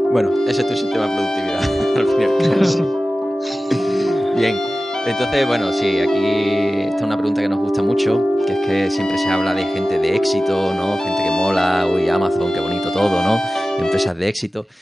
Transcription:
<<
  \new Staff \with { instrumentName = "Violin" } { \time 7/8 \key d \dorian \tempo 4 = 105 r8 f''4 g''4 d''4 | c''4. r2 | r8 f''4 g''4 f''4 | e''4. r2 |
r8 g''4 b''4 f''4 | r8 g''4 a''4 e''4 | r8 f''4 g''4 d''8 e''8 | }
  \new Staff \with { instrumentName = "Hammered dulcimer" } { \time 7/8 \key d \dorian f'8 d'8 d'8 e'8 d'8 g'8 f'8 | e'8 d'8 d'8 e'8 d'8 g'8 f'8 | f'8 d'8 d'8 e'8 d'8 g'8 f'8 | e'8 d'8 d'8 e'8 d'8 g'8 f'8 |
f'8 d'8 d'8 e'8 d'8 g'8 f'8 | e'8 d'8 d'8 e'8 d'8 g'8 f'8 | f'8 d'8 d'8 e'8 d'8 g'8 f'8 | }
>>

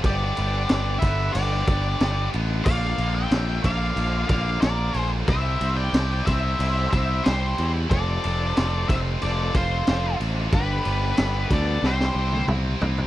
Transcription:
<<
  \new Staff \with { instrumentName = "Lead electric guitar" } { \time 4/4 \key c \major \tempo 4 = 92 d''4. e''8 d''4. r8 | f''8. g''8. f''4 f''8 d''8. r16 | e''8. g''8. e''4 e''8 c''8. r16 | d''4. e''8 d''8 c''4 r8 |
b'4. d''8 c''4 r4 | }
  \new Staff \with { instrumentName = "Lead electric guitar" } { \time 4/4 \key c \major g'4. b'8 g'4. r8 | d''8. e''8. d''4 d''8 bes'8. r16 | c''8. d''8. c''4 c''8 g'8. r16 | a'4. c''8 a'8 f'4 r8 |
g'4. a'8 g'4 r4 | }
  \new Staff \with { instrumentName = "Distorted electric guitar" } { \clef bass \time 4/4 \key c \major <g, d g b d'>8 <g, d g b d'>8 <g, d g b d'>8 <g, d g b d'>8 <g, d g b d'>8 <g, d g b d'>8 <g, d g b d'>8 <g, d g b d'>8 | <bes, d f bes d'>8 <bes, d f bes d'>8 <bes, d f bes d'>8 <bes, d f bes d'>8 <bes, d f bes d'>8 <bes, d f bes d'>8 <bes, d f bes d'>8 <bes, d f bes d'>8 | <c g c' e'>8 <c g c' e'>8 <c g c' e'>8 <c g c' e'>8 <c g c' e'>8 <c g c' e'>8 <c g c' e'>8 <c g c' e'>8 | <f, c f a c'>8 <f, c f a c'>8 <f, c f a c'>8 <f, c f a c'>8 <f, c f a c'>8 <f, c f a c'>8 <f, c f a c'>8 <f, c f a c'>8 |
<g, d g b d'>8 <g, d g b d'>8 <g, d g b d'>8 <g, d g b d'>8 <c g c' e'>8 <c g c' e'>8 <c g c' e'>8 <c g c' e'>8 | }
  \new Staff \with { instrumentName = "Picked electric bass" } { \clef bass \time 4/4 \key c \major g,,8 g,,8 g,,8 g,,8 g,,8 g,,8 g,,8 a,,8 | bes,,8 bes,,8 bes,,8 bes,,8 bes,,8 bes,,8 bes,,8 bes,,8 | c,8 c,8 c,8 c,8 c,8 c,8 c,8 e,8 | f,,8 f,,8 f,,8 f,,8 f,,8 f,,8 f,,8 a,,8 |
g,,8 g,,8 g,,8 d,8 c,8 c,8 c,8 c,8 | }
  \new DrumStaff \with { instrumentName = "Drums" } \drummode { \time 4/4 <bd cymr>8 cymr8 <cymr sn>8 <bd cymr>8 cymr8 <bd cymr>8 <cymr sn>8 cymr8 | <cymc bd>8 cymr8 <cymr sn>8 <bd cymr>8 cymr8 <bd cymr>8 <cymr sn>8 cymr8 | <bd cymr>8 cymr8 <cymr sn>8 <bd cymr sn>8 cymr8 <bd cymr>8 <cymr sn>8 cymr8 | <bd cymr>8 cymr8 <cymr sn>8 <bd cymr>8 cymr8 <bd cymr>8 <cymr sn>8 cymr8 |
<bd cymr>8 cymr8 <cymr sn>8 <bd cymr sn>8 sn16 sn8 tommh16 toml8 tomfh16 tomfh16 | }
>>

